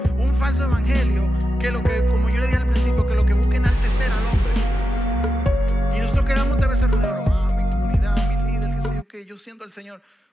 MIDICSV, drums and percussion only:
0, 0, Header, 1, 2, 480
1, 0, Start_track
1, 0, Key_signature, 6, "major"
1, 0, Tempo, 451128
1, 52, Time_signature, 4, 2, 24, 8
1, 9607, End_track
2, 0, Start_track
2, 0, Title_t, "Drums"
2, 52, Note_on_c, 9, 36, 113
2, 52, Note_on_c, 9, 42, 77
2, 158, Note_off_c, 9, 42, 0
2, 159, Note_off_c, 9, 36, 0
2, 294, Note_on_c, 9, 42, 71
2, 400, Note_off_c, 9, 42, 0
2, 532, Note_on_c, 9, 42, 80
2, 639, Note_off_c, 9, 42, 0
2, 769, Note_on_c, 9, 36, 94
2, 771, Note_on_c, 9, 42, 72
2, 875, Note_off_c, 9, 36, 0
2, 877, Note_off_c, 9, 42, 0
2, 1012, Note_on_c, 9, 38, 119
2, 1014, Note_on_c, 9, 42, 78
2, 1119, Note_off_c, 9, 38, 0
2, 1120, Note_off_c, 9, 42, 0
2, 1253, Note_on_c, 9, 42, 69
2, 1360, Note_off_c, 9, 42, 0
2, 1494, Note_on_c, 9, 42, 73
2, 1601, Note_off_c, 9, 42, 0
2, 1731, Note_on_c, 9, 42, 69
2, 1838, Note_off_c, 9, 42, 0
2, 1972, Note_on_c, 9, 36, 115
2, 1972, Note_on_c, 9, 42, 75
2, 2079, Note_off_c, 9, 36, 0
2, 2079, Note_off_c, 9, 42, 0
2, 2214, Note_on_c, 9, 42, 69
2, 2321, Note_off_c, 9, 42, 0
2, 2453, Note_on_c, 9, 42, 77
2, 2560, Note_off_c, 9, 42, 0
2, 2689, Note_on_c, 9, 36, 94
2, 2692, Note_on_c, 9, 46, 54
2, 2693, Note_on_c, 9, 42, 62
2, 2773, Note_off_c, 9, 42, 0
2, 2773, Note_on_c, 9, 42, 61
2, 2796, Note_off_c, 9, 36, 0
2, 2798, Note_off_c, 9, 46, 0
2, 2854, Note_off_c, 9, 42, 0
2, 2854, Note_on_c, 9, 42, 62
2, 2933, Note_on_c, 9, 38, 115
2, 2935, Note_off_c, 9, 42, 0
2, 2935, Note_on_c, 9, 42, 75
2, 3040, Note_off_c, 9, 38, 0
2, 3041, Note_off_c, 9, 42, 0
2, 3172, Note_on_c, 9, 36, 91
2, 3175, Note_on_c, 9, 42, 67
2, 3279, Note_off_c, 9, 36, 0
2, 3282, Note_off_c, 9, 42, 0
2, 3415, Note_on_c, 9, 42, 69
2, 3521, Note_off_c, 9, 42, 0
2, 3652, Note_on_c, 9, 42, 70
2, 3758, Note_off_c, 9, 42, 0
2, 3893, Note_on_c, 9, 36, 117
2, 3893, Note_on_c, 9, 42, 79
2, 3999, Note_off_c, 9, 36, 0
2, 3999, Note_off_c, 9, 42, 0
2, 4133, Note_on_c, 9, 42, 75
2, 4240, Note_off_c, 9, 42, 0
2, 4373, Note_on_c, 9, 42, 80
2, 4479, Note_off_c, 9, 42, 0
2, 4609, Note_on_c, 9, 36, 97
2, 4610, Note_on_c, 9, 42, 72
2, 4715, Note_off_c, 9, 36, 0
2, 4716, Note_off_c, 9, 42, 0
2, 4852, Note_on_c, 9, 38, 120
2, 4853, Note_on_c, 9, 42, 82
2, 4958, Note_off_c, 9, 38, 0
2, 4960, Note_off_c, 9, 42, 0
2, 5092, Note_on_c, 9, 42, 70
2, 5198, Note_off_c, 9, 42, 0
2, 5333, Note_on_c, 9, 42, 72
2, 5440, Note_off_c, 9, 42, 0
2, 5570, Note_on_c, 9, 42, 68
2, 5574, Note_on_c, 9, 37, 97
2, 5677, Note_off_c, 9, 42, 0
2, 5681, Note_off_c, 9, 37, 0
2, 5811, Note_on_c, 9, 36, 118
2, 5811, Note_on_c, 9, 42, 80
2, 5917, Note_off_c, 9, 42, 0
2, 5918, Note_off_c, 9, 36, 0
2, 6052, Note_on_c, 9, 42, 73
2, 6159, Note_off_c, 9, 42, 0
2, 6292, Note_on_c, 9, 42, 82
2, 6399, Note_off_c, 9, 42, 0
2, 6528, Note_on_c, 9, 36, 95
2, 6530, Note_on_c, 9, 42, 72
2, 6634, Note_off_c, 9, 36, 0
2, 6636, Note_off_c, 9, 42, 0
2, 6770, Note_on_c, 9, 38, 123
2, 6772, Note_on_c, 9, 42, 80
2, 6877, Note_off_c, 9, 38, 0
2, 6878, Note_off_c, 9, 42, 0
2, 7010, Note_on_c, 9, 36, 93
2, 7012, Note_on_c, 9, 42, 71
2, 7117, Note_off_c, 9, 36, 0
2, 7118, Note_off_c, 9, 42, 0
2, 7252, Note_on_c, 9, 42, 70
2, 7358, Note_off_c, 9, 42, 0
2, 7370, Note_on_c, 9, 37, 104
2, 7477, Note_off_c, 9, 37, 0
2, 7489, Note_on_c, 9, 42, 72
2, 7595, Note_off_c, 9, 42, 0
2, 7729, Note_on_c, 9, 42, 82
2, 7730, Note_on_c, 9, 36, 115
2, 7835, Note_off_c, 9, 42, 0
2, 7837, Note_off_c, 9, 36, 0
2, 7971, Note_on_c, 9, 42, 74
2, 8077, Note_off_c, 9, 42, 0
2, 8211, Note_on_c, 9, 42, 82
2, 8317, Note_off_c, 9, 42, 0
2, 8447, Note_on_c, 9, 36, 98
2, 8448, Note_on_c, 9, 42, 75
2, 8554, Note_off_c, 9, 36, 0
2, 8555, Note_off_c, 9, 42, 0
2, 8690, Note_on_c, 9, 38, 127
2, 8691, Note_on_c, 9, 42, 79
2, 8796, Note_off_c, 9, 38, 0
2, 8798, Note_off_c, 9, 42, 0
2, 8932, Note_on_c, 9, 42, 68
2, 9038, Note_off_c, 9, 42, 0
2, 9173, Note_on_c, 9, 42, 74
2, 9279, Note_off_c, 9, 42, 0
2, 9410, Note_on_c, 9, 42, 68
2, 9414, Note_on_c, 9, 37, 96
2, 9517, Note_off_c, 9, 42, 0
2, 9521, Note_off_c, 9, 37, 0
2, 9607, End_track
0, 0, End_of_file